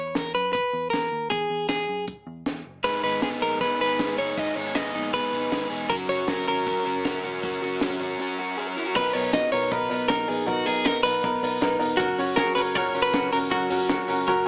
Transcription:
Already playing: E2 C#5
0.15 E2 A#4, kick, snare, closed hi-hat
0.35 F#2 B4
0.53 B4, kick, closed hi-hat
0.73 E2
0.90 E2 A#4, kick, snare, closed hi-hat
1.12 D#2
1.30 E2 G#4, kick, closed hi-hat
1.50 E2
1.69 E2 G#4, kick, snare, closed hi-hat
1.89 F#2
2.07 kick, closed hi-hat
2.27 E2
2.46 E2, kick, snare, closed hi-hat
2.65 F#1
2.83 G#1 G#2 D#3 G#3 B3 D#4 G#4 B4, kick, closed hi-hat
3.03 G#1 G#3 B3 D#4 G#4 B4
3.22 G#1 G#3 B3 D#4 G#4, kick, snare, closed hi-hat
3.41 A#1 G#3 B3 D#4 G#4 A#4
3.61 G#2 D#3 G#3 B3 D#4 G#4 B4, kick, closed hi-hat
3.79 G#1 G#3 B3 D#4 G#4 B4
3.99 G#1 G#3 B3 D#4 G#4, kick, snare, closed hi-hat
4.18 F#1 G#3 B3 D#4 G#4 C#5
4.37 G#1 G#2 D#3 G#3 B3 D#4 G#4 D#5, kick, closed hi-hat
4.55 G#1 G#3 B3 D#4 G#4 C#5
4.75 G#1 G#3 B3 D#4 G#4 D#5, kick, snare, closed hi-hat
4.94 A#1 G#3 B3 D#4 G#4
5.14 G#2 D#3 G#3 B3 D#4 G#4 B4, kick, closed hi-hat
5.32 G#1 G#3 B3 D#4 G#4
5.52 G#1 G#3 B3 D#4 G#4, kick, snare, closed hi-hat
5.70 E1 G#3 B3 D#4 G#4
5.90 F#1 F#3 C#4 F#4 A#4, kick, closed hi-hat
6.08 F#1 C#4 F#4 A#4 C#5
6.28 F#1 F#3 C#4 F#4 A#4, kick, snare, closed hi-hat
6.47 G#1 C#4 F#4 A#4
6.66 F#3 C#4 F#4 A#4, kick, closed hi-hat
6.86 F#1 C#4 F#4 A#4
7.05 F#1 F#3 C#4 F#4 A#4, kick, snare, closed hi-hat
7.24 E1 C#4 F#4 A#4
7.43 F#1 F#3 C#4 F#4 A#4, kick, closed hi-hat
7.62 F#1 C#4 F#4 A#4
7.81 F#1 F#3 C#4 F#4 A#4, kick, snare, closed hi-hat
8.00 G#1 C#4 F#4 A#4
8.19 F#3 C#4 F#4 A#4
8.39 C#4 F#4 A#4
8.57 F#3 C#4 F#4 G#4 A#4
8.67 A#4
8.77 C#4 E4 F#4 A#4
8.86 F#4
8.95 B1 B2 B3 D#4 A#4 B4, kick, crash
9.13 B1 B3 D#4 A#4 C#5, open hi-hat
9.33 B3 D#4 F#4 D#5, kick, snare, ride
9.52 B1 B3 D#4 A#4 C#5, open hi-hat
9.71 B1 B3 D#4 A#4 B4, kick, hi-hat pedal, ride
9.90 B1 B3 D#4 A#4, open hi-hat
10.08 B1 B3 D#4 A#4, kick, snare, hi-hat pedal, ride
10.27 A#1 B3 D#4 G#4 A#4, open hi-hat
10.46 B1 B2 B3 D#4 F#4 A#4, kick, hi-hat pedal, ride
10.66 B1 B3 D#4 G#4 A#4, open hi-hat
10.85 B3 D#4 A#4, kick, snare, ride
11.03 B1 B3 D#4 A#4 B4, open hi-hat
11.23 B1 B3 D#4 A#4, kick, hi-hat pedal, ride
11.43 B1 B3 D#4 A#4, open hi-hat
11.61 B1 B3 D#4 A#4, kick, snare, ride
11.79 E1 B3 D#4 A#4, open hi-hat
11.97 F#1 F#3 C#4 F#4 A#4, kick, hi-hat pedal, ride
12.18 F#1 C#4 F#4 C#5, open hi-hat
12.36 C#4 F#4 G#4 A#4, kick, snare, hi-hat pedal, ride
12.55 F#1 C#4 F#4 A#4 B4, open hi-hat
12.75 F#1 C#4 F#4 A#4 C#5, kick, hi-hat pedal, ride
12.94 F#1 C#4 F#4 A#4, open hi-hat
13.02 B4
13.13 F#1 C#4 F#4 A#4, kick, snare, ride
13.32 E1 C#4 F#4 A#4, open hi-hat
13.50 F#1 F#3 C#4 F#4 A#4, kick, hi-hat pedal, ride
13.70 F#1 C#4 F#4 A#4, open hi-hat
13.89 C#4 F#4 A#4, kick, snare, ride
14.08 F#1 C#4 F#4 A#4, open hi-hat
14.27 F#1 C#4 F#4 A#4, kick, hi-hat pedal, ride

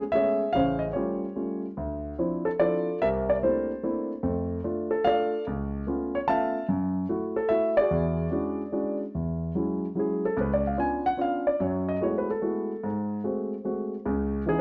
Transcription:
0.12 G#3 A3 B3 C#4 G#4 C#5 E5
0.53 A1 C#3 C5 C#5 F5
0.79 D#5
0.93 G3 A3 C#4 F4 G4 C#5
1.36 G3 A3 C#4 F4
1.77 D2
2.18 F3 C4 D4 E4
2.45 A4
2.59 F3 C4 D4 E4 F4 A4 D5
3.02 C2 G4 A#4 E5
3.30 D5
3.43 A3 A#3 C4 D4 E4 G4 C5
3.83 A3 A#3 C4 D4 E4
4.23 F2 A3
4.64 A3 D4 F4
4.91 A4
5.04 A3 D4 F4 A4 D5 F5
5.47 C#2
5.87 A3 B3 C#4 F4
6.15 C#5
6.28 A3 B3 C#4 F4 E5 F5 A5
6.69 F#2
7.09 A3 E4 F#4
7.36 A4
7.49 A3 E4 F#4 E5
7.77 F#4 D5
7.81 G#4
7.91 E2
8.31 G#3 C#4 D4 E4 F#4
8.72 G#3 C#4 D4 E4 F#4
9.15 E2
9.55 F#3 G#3 C#4 E4
9.95 F#3 G#3 C#4 E4
9.99 G#4
10.25 A4
10.37 C#2 B4
10.54 D5
10.67 F5
10.77 B3 C#4 D4 F4 G#5
11.06 F#5
11.17 B3 C#4 D4 F4
11.21 F5
11.47 D5
11.60 F#2 F#3 C#5
11.89 D#5
12.01 G#3 A3 B3 E4 F#4 C#5
12.18 B4
12.30 A4
12.42 G#3 A3 B3 E4 F#4
12.84 G#2
13.24 G#3 A3 C4 F#4
13.65 G#3 A3 C4 F#4
14.06 C#2 C#3
14.46 E3 B3 C#4 D#4 G#4

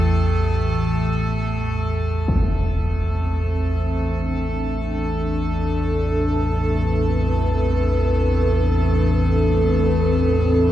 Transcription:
Already playing: A1 E2 A3 A4
2.27 A1 E2 A3 C4 A4, impact
3.94 D4
4.62 A4
6.06 B4

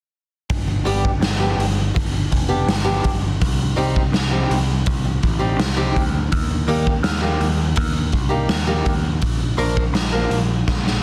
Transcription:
0.50 G1, kick, open hi-hat
0.67 muted steel-string acoustic guitar stroke
0.84 G1 G3 B3 D4 G4, open hi-hat
1.05 kick
1.20 G1, muted steel-string acoustic guitar stroke, snare, open hi-hat
1.39 G3 B3 D4 G4
1.57 G1, open hi-hat
1.94 G1, muted steel-string acoustic guitar stroke, kick, open hi-hat
2.12 muted steel-string acoustic guitar stroke
2.32 F1, kick, open hi-hat
2.49 G3 B3 D4 G4
2.66 G1, snare, open hi-hat
2.84 G3 B3 D4 G4
3.04 G1, kick, open hi-hat
3.40 C2, kick, open hi-hat
3.59 muted steel-string acoustic guitar stroke
3.76 C2 G3 C4 D#4 G4, open hi-hat
3.96 kick
4.12 C2, muted steel-string acoustic guitar stroke, snare, open hi-hat
4.31 G3 C4 D#4 G4
4.50 C2, open hi-hat
4.86 C2, muted steel-string acoustic guitar stroke, kick, open hi-hat
5.05 muted steel-string acoustic guitar stroke
5.23 A1, kick, open hi-hat
5.39 G3 C4 D#4 G4
5.58 C2, snare, open hi-hat
5.77 G3 C4 D#4 G4
5.96 D2, kick, open hi-hat
6.32 D#2, kick, open hi-hat
6.50 muted steel-string acoustic guitar stroke
6.67 D#2 G3 A#3 D#4 G4, open hi-hat
6.87 kick
7.03 D#2, muted steel-string acoustic guitar stroke, snare, open hi-hat
7.21 G3 A#3 D#4 G4
7.40 D#2, open hi-hat
7.76 D#2, muted steel-string acoustic guitar stroke, kick, open hi-hat
7.93 muted steel-string acoustic guitar stroke
8.12 C2, kick, open hi-hat
8.29 G3 A#3 D#4 G4
8.49 D#2, snare, open hi-hat
8.67 G3 A#3 D#4 G4
8.86 D#2, kick, open hi-hat
9.22 A#1, kick, open hi-hat
9.39 muted steel-string acoustic guitar stroke
9.57 A#1 F3 A#3 D4 A#4, open hi-hat
9.77 kick
9.93 A#1, muted steel-string acoustic guitar stroke, snare, open hi-hat
10.12 F3 A#3 D4 A#4
10.30 A#1, open hi-hat
10.68 A#1, muted steel-string acoustic guitar stroke, kick, snare
10.86 muted steel-string acoustic guitar stroke, snare

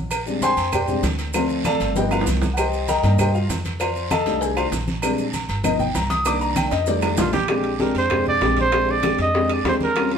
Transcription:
Already playing: A#1
0.11 cowbell, high conga, low agogo, long guiro, claves, maracas
0.26 G3 G#3 C4 D4, high conga, maracas
0.42 C5 G5 G#5 C6, cowbell, high conga, low timbale, low agogo, short guiro, maracas
0.57 F2, cowbell, high conga, low agogo, short guiro, maracas
0.72 G4 C5 D5 G5, cowbell, high conga, low conga, low agogo, long guiro, claves, maracas
0.88 G3 G#3 C4 D4, high conga, low conga, maracas
1.03 D2, cowbell, high conga, low timbale, low agogo, short guiro, maracas
1.18 cowbell, low agogo, short guiro, maracas
1.33 F3 A3 C4 F4 C5 D5 F5, cowbell, high conga, low agogo, long guiro, claves, maracas
1.49 high conga, maracas
1.64 A4 D5 F5 A5, cowbell, high conga, low timbale, low agogo, short guiro, claves, maracas
1.80 G1, cowbell, high conga, low agogo, short guiro, maracas
1.95 F3 B3 D#4 G4 B4 D#5 G5, cowbell, high conga, long guiro, maracas
2.11 F4 A#4 B4 F5, high conga, high timbale, low agogo, claves, maracas
2.21 low timbale
2.26 C2, cowbell, high conga, low agogo, short guiro, maracas
2.42 high conga, low timbale, short guiro, maracas
2.54 F#5, high conga, low agogo, maracas
2.58 G4 C5 D#5 G5, cowbell, long guiro, claves
2.73 high conga, maracas
2.88 A#4 D#5 G5 A#5, cowbell, high conga, low timbale, low agogo, short guiro, maracas
3.03 G2 D#3 A#3 D4, cowbell, high conga, low agogo, short guiro, maracas
3.18 G4 C5 D#5 G5, cowbell, high conga, low conga, low agogo, long guiro, claves, maracas
3.35 F4 F5, high conga, maracas
3.49 F2, cowbell, high conga, low timbale, low agogo, short guiro, maracas
3.65 cowbell, high conga, low agogo, short guiro, maracas
3.80 F4 C5 D5 F5, cowbell, high conga, low agogo, long guiro, claves, maracas
3.96 high conga, maracas
4.11 A4 D#5 F5 A5, cowbell, high conga, low timbale, low agogo, short guiro, claves, maracas
4.26 C2 D#3 G3 A3 D4, cowbell, high conga, low agogo, short guiro, maracas
4.41 G#4 G#5, cowbell, high conga, long guiro, maracas
4.57 F4 C5 D5 F5, high conga, low agogo, claves, maracas
4.71 A#1, cowbell, high conga, low timbale, low agogo, short guiro, maracas
4.87 high conga, short guiro, maracas
5.02 G3 G#3 C4 D4, cowbell, high conga, low agogo, long guiro, claves, maracas
5.18 high conga, maracas
5.33 cowbell, high conga, low timbale, low agogo, short guiro, maracas
5.49 G1, cowbell, high conga, low agogo, short guiro, maracas
5.64 F3 B3 D#4 D#5, cowbell, high conga, low conga, low agogo, long guiro, claves, maracas
5.79 G5, high conga, low conga, maracas
5.95 C2 A#5, cowbell, high conga, low timbale, low agogo, short guiro, maracas
6.10 D#6, cowbell, high conga, low agogo, short guiro, maracas
6.25 D#3 A#3 D4 D6, cowbell, high conga, low agogo, long guiro, claves, maracas
6.41 A#5, high conga, maracas
6.56 G5, cowbell, high conga, low timbale, low agogo, short guiro, claves, maracas
6.67 D5, maracas
6.71 F2 D#5, cowbell, high timbale, low agogo, short guiro
6.86 D#3 G3 A3 D4 D5, cowbell, high conga, long guiro, maracas
7.02 high bongo, high conga, low timbale, low agogo, claves, maracas
7.17 A#1 F4, cowbell, low bongo, high conga, low timbale, low agogo, short guiro, maracas
7.33 G4, low bongo, high conga, low timbale, short guiro, maracas
7.48 G#3 C4 D4 G4, high bongo, high conga, high timbale, long guiro, claves
7.64 high conga, high timbale
7.79 G#3 C4 D4 G4 A#4, high bongo, high conga, low timbale, short guiro
7.95 F2 C5, high conga, high timbale, short guiro
8.10 G#3 C4 D4 G4, high bongo, high conga, low conga, high timbale, long guiro, claves
8.26 D5, high conga, low conga
8.41 A#1 G#3 C4 D4 G4, high bongo, low bongo, high conga, high timbale, low timbale, short guiro
8.56 C5, high conga, high timbale, short guiro
8.72 G#3 C4 D4 G4, high bongo, high conga, high timbale, long guiro, claves
8.88 D5, high bongo, high conga
9.03 G#3 C4 D4 G4, high bongo, high conga, high timbale, low timbale, short guiro, claves
9.18 F2 D#5, high conga, high timbale, short guiro
9.34 G#3 C4 D4 G4, high bongo, high conga, long guiro
9.50 D5, high bongo, high conga, high timbale, claves
9.64 D#2 G#3 C4 D4 G4 C5, high bongo, low bongo, high conga, high timbale, low timbale, short guiro
9.80 A#4, high bongo, high conga, short guiro
9.96 G3 C4 C#4 F4, high bongo, high conga, high timbale, long guiro, claves
10.12 high conga, high timbale

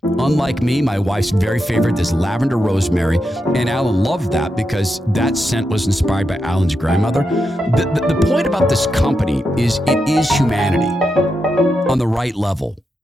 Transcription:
0.03 F2 F3 A3 E4
1.18 F4
1.33 A4
1.47 C5
1.60 D5
1.74 A#2 F3 A3 D4
2.59 A3 D4
2.82 F4
2.93 A4
3.04 A#4
3.14 C5
3.25 D5
3.36 F5
3.45 F#2 C#3 A#3 F4
4.30 F#3 C4 F#4
5.15 C2 C3 A#3
5.20 E4
6.01 C3 G3 D4
6.88 F2 E5 G5
7.15 F5
7.30 F3 G3 A3 E4
7.59 E5
7.73 C2 A4 E5
8.03 D5
8.17 F3 G3 A3 E4
8.45 C5
8.60 B1 A4 C#5
9.02 A3 B3 C#4 D#4
9.45 F#1 F#2
9.88 A3 B3 C#4 D#4 D#5
10.17 F#5
10.30 C#2 F5 A#5
10.59 G#5
10.73 F3 C4 C#4 D#4
11.01 D#5
11.16 G#1 F4 C#5
11.44 D#5
11.57 F3 C4 C#4 D#4 C#5
11.86 C5

